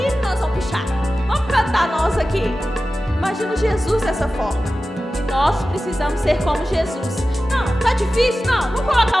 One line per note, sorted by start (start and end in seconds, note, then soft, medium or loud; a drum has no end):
0.00 0.23 A3 medium
0.00 0.55 B3 medium
0.00 0.87 C#4 medium
0.00 1.50 F#4 medium
0.00 7.19 B4 medium
0.00 2.09 C#5 medium
0.00 4.61 A5 medium
0.00 2.09 B5 medium
0.00 7.19 B5 medium
0.00 7.14 E6 medium
0.06 0.56 B1 medium
0.06 0.50 F#3 medium
0.06 0.51 B3 medium
0.06 0.51 C#4 medium
0.06 0.51 E4 medium
0.06 0.51 B4 loud
0.06 muted conga soft
0.06 shaker medium
0.23 1.82 A3 medium
0.23 cross-stick loud
0.23 shaker medium
0.41 shaker soft
0.53 0.69 F#1 medium
0.53 0.98 F#3 medium
0.53 0.98 B3 medium
0.53 2.45 B3 loud
0.53 0.99 C#4 medium
0.53 0.99 E4 medium
0.53 0.99 A4 medium
0.53 kick medium
0.72 mid tom medium
0.72 high conga medium
0.72 low conga medium
0.72 shaker medium
0.86 1.62 B1 loud
0.86 1.18 C#4 medium
0.86 shaker medium
1.01 1.45 F#3 medium
1.01 1.45 B3 medium
1.01 1.45 C#4 medium
1.01 1.46 E4 medium
1.01 1.46 A4 medium
1.01 shaker soft
1.18 2.82 C#4 medium
1.18 muted conga soft
1.35 kick loud
1.35 shaker medium
1.47 1.76 F#3 medium
1.47 1.77 B3 medium
1.47 1.77 C#4 medium
1.47 1.77 E4 medium
1.47 3.39 F#4 medium
1.47 1.77 C#5 medium
1.47 cross-stick medium
1.47 mid tom medium
1.47 shaker medium
1.66 kick loud
1.66 high conga medium
1.66 shaker soft
1.80 2.08 F#3 medium
1.80 2.13 A3 medium
1.80 2.09 B3 medium
1.80 2.09 C#4 medium
1.80 2.09 E4 medium
1.80 2.10 C#5 medium
1.98 2.10 B1 medium
1.98 shaker medium
2.11 2.56 E1 loud
2.11 2.56 F#3 medium
2.11 3.70 A3 medium
2.11 2.56 B3 medium
2.11 2.57 D4 medium
2.11 2.57 E4 medium
2.11 2.57 A4 medium
2.11 4.62 D5 medium
2.11 7.14 F#5 medium
2.11 kick loud
2.11 shaker medium
2.30 mid tom medium
2.30 shaker soft
2.44 4.33 B3 medium
2.44 high conga medium
2.44 low conga medium
2.59 3.09 E1 medium
2.59 3.03 F#3 medium
2.59 3.03 B3 medium
2.59 3.03 D4 medium
2.59 3.04 E4 medium
2.59 3.04 B4 medium
2.59 muted conga soft
2.59 shaker medium
2.76 3.08 D4 medium
2.76 cross-stick loud
2.76 shaker medium
2.94 shaker soft
3.07 3.21 E2 medium
3.07 3.51 F#3 medium
3.07 3.52 B3 medium
3.07 3.52 D4 medium
3.07 4.72 D4 medium
3.07 3.52 E4 medium
3.07 3.52 A4 medium
3.07 kick medium
3.07 mid tom medium
3.23 high conga medium
3.23 low conga medium
3.23 shaker medium
3.39 5.28 F#4 loud
3.39 shaker medium
3.55 3.82 B1 loud
3.55 3.98 F#3 medium
3.55 3.98 B3 medium
3.55 3.99 D4 medium
3.55 3.99 E4 medium
3.55 3.99 A4 medium
3.55 shaker soft
3.71 4.02 A3 medium
3.71 kick loud
3.71 muted conga soft
3.88 4.13 E1 loud
3.88 mid tom medium
3.88 shaker medium
4.01 4.30 F#3 medium
4.01 5.66 A3 medium
4.01 4.30 B3 medium
4.01 4.30 D4 medium
4.01 4.30 E4 medium
4.01 4.31 C#5 medium
4.01 cross-stick loud
4.01 shaker soft
4.19 4.45 E1 medium
4.19 kick loud
4.19 high conga medium
4.19 low conga medium
4.19 shaker soft
4.33 4.61 F#3 medium
4.33 4.61 B3 medium
4.33 6.23 B3 loud
4.33 4.62 D4 medium
4.33 4.62 E4 medium
4.33 4.62 C#5 loud
4.50 4.62 B1 loud
4.50 shaker medium
4.64 5.09 F#3 medium
4.64 5.09 B3 medium
4.64 5.09 C#4 medium
4.64 4.97 C#4 medium
4.64 5.10 E4 medium
4.64 5.10 G#4 medium
4.64 7.16 B4 medium
4.64 7.16 G#5 medium
4.64 kick loud
4.64 mid tom medium
4.64 shaker soft
4.83 shaker soft
4.97 6.86 C#4 medium
4.97 high conga medium
4.97 low conga medium
5.13 5.61 F#1 medium
5.13 5.56 F#3 medium
5.13 5.56 B3 medium
5.13 5.56 C#4 medium
5.13 5.57 E4 medium
5.13 5.57 B4 medium
5.13 muted conga soft
5.13 shaker medium
5.28 7.72 F#4 loud
5.28 cross-stick loud
5.28 shaker medium
5.46 mid tom medium
5.46 shaker soft
5.59 5.74 F#2 medium
5.59 6.04 F#3 medium
5.59 5.90 G#3 medium
5.59 6.04 B3 medium
5.59 6.04 C#4 medium
5.59 6.05 E4 medium
5.59 6.05 G#4 medium
5.59 kick medium
5.76 high conga medium
5.76 low conga medium
5.76 shaker medium
5.91 6.73 F#1 medium
5.91 7.23 G#3 medium
5.91 shaker medium
6.07 6.36 F#3 medium
6.07 6.36 B3 medium
6.07 6.36 C#4 medium
6.07 6.37 E4 medium
6.07 6.37 G#4 medium
6.07 shaker soft
6.23 7.49 B3 medium
6.23 kick medium
6.23 mid tom medium
6.23 muted conga medium
6.39 6.60 F#3 medium
6.39 6.60 B3 medium
6.39 6.60 C#4 medium
6.39 6.60 E4 medium
6.39 6.61 G#4 loud
6.39 kick loud
6.39 shaker medium
6.55 7.24 G#4 medium
6.55 cross-stick loud
6.55 shaker medium
6.71 6.84 B1 medium
6.71 kick medium
6.71 muted conga soft
6.71 high conga medium
6.71 shaker soft
6.85 7.14 F#3 medium
6.85 7.14 B3 medium
6.85 7.81 C#4 medium
6.85 7.14 C#4 medium
6.85 7.14 E4 medium
6.85 7.15 A#4 medium
7.03 mid tom medium
7.03 muted conga medium
7.03 shaker medium
7.16 7.62 B1 medium
7.16 7.61 F#3 medium
7.16 8.76 A3 medium
7.16 7.62 B3 medium
7.16 7.62 C#4 medium
7.16 7.62 E4 medium
7.16 7.63 A4 loud
7.16 9.13 B4 medium
7.16 9.13 E5 medium
7.16 9.13 A5 medium
7.16 9.13 C#6 medium
7.16 9.13 E6 medium
7.16 kick loud
7.16 open hi-hat medium
7.16 shaker soft
7.34 open hi-hat soft
7.34 shaker soft
7.49 9.13 B3 medium
7.49 shaker medium
7.65 8.14 B1 medium
7.65 8.08 F#3 medium
7.65 8.09 B3 medium
7.65 8.09 C#4 medium
7.65 8.09 E4 medium
7.65 8.10 B4 loud
7.65 mid tom medium
7.65 open hi-hat soft
7.65 shaker soft
7.81 8.12 C#4 medium
7.81 kick loud
7.81 cross-stick loud
7.81 open hi-hat medium
7.81 shaker soft
7.98 open hi-hat soft
7.98 shaker soft
8.11 8.27 F#1 medium
8.11 8.56 F#3 medium
8.11 8.56 B3 medium
8.11 8.57 C#4 medium
8.11 9.13 C#4 medium
8.11 8.57 E4 medium
8.11 8.57 A4 medium
8.11 shaker medium
8.31 shaker soft
8.44 9.13 F#4 medium
8.44 kick loud
8.44 mid tom medium
8.44 open hi-hat medium
8.44 shaker soft
8.59 8.87 F#1 loud
8.59 9.03 F#3 medium
8.59 9.03 B3 medium
8.59 9.03 C#4 medium
8.59 9.04 E4 medium
8.59 9.04 A4 medium
8.59 open hi-hat soft
8.59 shaker soft
8.76 9.07 A3 medium
8.76 shaker medium
8.92 9.13 B1 loud
8.92 shaker soft
9.06 9.13 F#3 medium
9.06 9.13 A3 medium
9.06 9.13 B3 medium
9.06 9.13 C#4 medium
9.06 9.13 E4 medium
9.06 9.13 C#5 loud
9.06 kick loud
9.06 cross-stick loud
9.06 open hi-hat medium
9.06 shaker soft